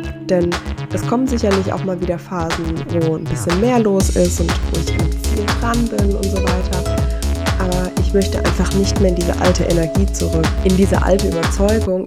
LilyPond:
<<
  \new Staff \with { instrumentName = "Synth pluck" } { \time 4/4 \key cis \minor \tempo 4 = 121 e'16 r2. r8. | r1 | r4. r16 gis'8 r4. r16 | r8. b'16 b'16 r8 e''4 r4 r16 |
r1 | r1 | }
  \new Staff \with { instrumentName = "Analog synth pad" } { \time 4/4 \key cis \minor <cis gis dis'>1~ | <cis gis dis'>1 | <cis' gis' e''>1~ | <cis' gis' e''>1~ |
<cis' gis' e''>1~ | <cis' gis' e''>1 | }
  \new Staff \with { instrumentName = "Acid bass" } { \clef bass \time 4/4 \key cis \minor cis,16 r8 e,16 cis,16 cis,16 cis16 gis,16 cis16 r16 cis,16 e,16 fis,16 gis,16 cis16 r16 | cis,16 r8 e,16 cis,16 cis,16 cis16 gis,16 cis16 r16 b,16 fis,16 cis,16 cis16 cis16 r16 | cis,16 r8 e,16 cis,16 cis,16 cis16 gis,16 cis16 r16 cis,16 e,16 fis,16 gis,16 cis16 r16 | cis,16 r8 e,16 cis,16 cis,16 cis16 gis,16 cis16 r16 cis,16 e,16 fis,16 gis,16 cis16 r16 |
cis,16 r8 e,16 cis,16 cis,16 cis16 gis,16 cis16 r16 cis,16 e,16 fis,16 gis,16 cis16 r16 | cis,16 r8 e,16 cis,16 cis,16 cis16 gis,16 cis16 r16 cis16 e16 cis,16 cis,16 cis,16 e,16 | }
  \new Staff \with { instrumentName = "Analog synth bass" } { \clef bass \time 4/4 \key cis \minor r1 | r1 | cis,16 r16 e,16 cis,4 cis,16 r8 cis,16 r8. gis,,16 r16 | cis,16 r16 e,16 cis,4 cis,16 r8 cis,16 r8. gis,,16 r16 |
cis,16 r16 e,16 cis,4 cis,16 r8 cis,16 r8. gis,,16 r16 | cis,16 r16 e,16 cis,4 cis,16 r8 cis,16 r8 b,,16 e,8 | }
  \new DrumStaff \with { instrumentName = "Drums" } \drummode { \time 4/4 r4 hc4 r4 hc4 | r4 hc4 r4 hc4 | <cymc hh bd cymr>16 hh16 <hho cymr>16 hh16 <hc hh bd cymr>8 <hho cymr>16 hh16 <hh bd cymr>16 hh16 <hho cymr>16 hh16 <hc hh bd cymr>16 hh16 <hho cymr>16 hh16 | <hh bd cymr>16 hh16 <hho cymr>16 hh16 <hc hh bd cymr>8 <hho cymr>16 hh16 <hh bd cymr>16 hh16 <hho cymr>16 hh16 <hc hh bd cymr>16 hh16 <hho cymr>16 hh16 |
<hh bd cymr>16 hh16 <hho cymr>16 hh16 <hc hh bd cymr>8 <hho cymr>16 hh16 <hh bd cymr>16 hh16 <hho cymr>16 hh16 <hc hh bd cymr>16 hh16 <hho cymr>16 hh16 | <hh bd cymr>16 hh16 <hho cymr>16 hh16 <hc hh bd cymr>8 <hho cymr>16 hh16 <hh bd cymr>16 hh16 <hho cymr>16 hh16 <hc hh bd cymr>16 hh16 <hho cymr>16 hh16 | }
>>